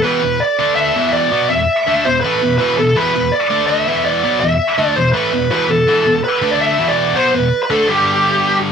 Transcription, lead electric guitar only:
0, 0, Header, 1, 2, 480
1, 0, Start_track
1, 0, Key_signature, 1, "minor"
1, 0, Tempo, 364520
1, 53, Time_signature, 4, 2, 24, 8
1, 11477, End_track
2, 0, Start_track
2, 0, Title_t, "Lead electric guitar"
2, 0, Program_c, 0, 29
2, 26, Note_on_c, 0, 71, 105
2, 529, Note_on_c, 0, 74, 101
2, 534, Note_off_c, 0, 71, 0
2, 988, Note_off_c, 0, 74, 0
2, 993, Note_on_c, 0, 76, 108
2, 1481, Note_off_c, 0, 76, 0
2, 1487, Note_on_c, 0, 74, 103
2, 1968, Note_off_c, 0, 74, 0
2, 1973, Note_on_c, 0, 76, 102
2, 2699, Note_on_c, 0, 72, 86
2, 2713, Note_off_c, 0, 76, 0
2, 2900, Note_off_c, 0, 72, 0
2, 2905, Note_on_c, 0, 71, 94
2, 3384, Note_off_c, 0, 71, 0
2, 3399, Note_on_c, 0, 71, 98
2, 3652, Note_off_c, 0, 71, 0
2, 3661, Note_on_c, 0, 69, 80
2, 3906, Note_off_c, 0, 69, 0
2, 3906, Note_on_c, 0, 71, 97
2, 4371, Note_on_c, 0, 74, 92
2, 4378, Note_off_c, 0, 71, 0
2, 4827, Note_off_c, 0, 74, 0
2, 4832, Note_on_c, 0, 76, 87
2, 5329, Note_off_c, 0, 76, 0
2, 5334, Note_on_c, 0, 74, 98
2, 5790, Note_off_c, 0, 74, 0
2, 5795, Note_on_c, 0, 76, 97
2, 6388, Note_off_c, 0, 76, 0
2, 6388, Note_on_c, 0, 74, 97
2, 6528, Note_on_c, 0, 72, 86
2, 6545, Note_off_c, 0, 74, 0
2, 6744, Note_off_c, 0, 72, 0
2, 6750, Note_on_c, 0, 71, 85
2, 7246, Note_off_c, 0, 71, 0
2, 7261, Note_on_c, 0, 71, 96
2, 7503, Note_off_c, 0, 71, 0
2, 7503, Note_on_c, 0, 69, 87
2, 8212, Note_off_c, 0, 69, 0
2, 8218, Note_on_c, 0, 71, 85
2, 8575, Note_on_c, 0, 74, 85
2, 8585, Note_off_c, 0, 71, 0
2, 8696, Note_off_c, 0, 74, 0
2, 8707, Note_on_c, 0, 76, 96
2, 9061, Note_off_c, 0, 76, 0
2, 9067, Note_on_c, 0, 74, 87
2, 9425, Note_on_c, 0, 72, 87
2, 9429, Note_off_c, 0, 74, 0
2, 9667, Note_off_c, 0, 72, 0
2, 9667, Note_on_c, 0, 71, 91
2, 10028, Note_off_c, 0, 71, 0
2, 10045, Note_on_c, 0, 71, 87
2, 10148, Note_off_c, 0, 71, 0
2, 10153, Note_on_c, 0, 69, 85
2, 10376, Note_on_c, 0, 67, 80
2, 10388, Note_off_c, 0, 69, 0
2, 11279, Note_off_c, 0, 67, 0
2, 11477, End_track
0, 0, End_of_file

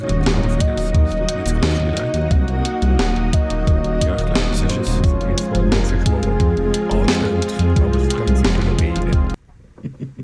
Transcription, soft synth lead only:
0, 0, Header, 1, 2, 480
1, 0, Start_track
1, 0, Tempo, 681818
1, 1625, Time_signature, 4, 2, 24, 8
1, 6579, End_track
2, 0, Start_track
2, 0, Title_t, "Soft synth lead"
2, 0, Program_c, 0, 80
2, 0, Note_on_c, 0, 73, 111
2, 426, Note_on_c, 0, 75, 113
2, 437, Note_off_c, 0, 73, 0
2, 1143, Note_off_c, 0, 75, 0
2, 1147, Note_on_c, 0, 75, 109
2, 1627, Note_on_c, 0, 78, 121
2, 1637, Note_off_c, 0, 75, 0
2, 2346, Note_on_c, 0, 75, 123
2, 2357, Note_off_c, 0, 78, 0
2, 3302, Note_off_c, 0, 75, 0
2, 3306, Note_on_c, 0, 72, 99
2, 3546, Note_on_c, 0, 73, 104
2, 3557, Note_off_c, 0, 72, 0
2, 3785, Note_on_c, 0, 72, 101
2, 3795, Note_off_c, 0, 73, 0
2, 4021, Note_off_c, 0, 72, 0
2, 4025, Note_on_c, 0, 70, 92
2, 4124, Note_off_c, 0, 70, 0
2, 4266, Note_on_c, 0, 68, 98
2, 6579, Note_off_c, 0, 68, 0
2, 6579, End_track
0, 0, End_of_file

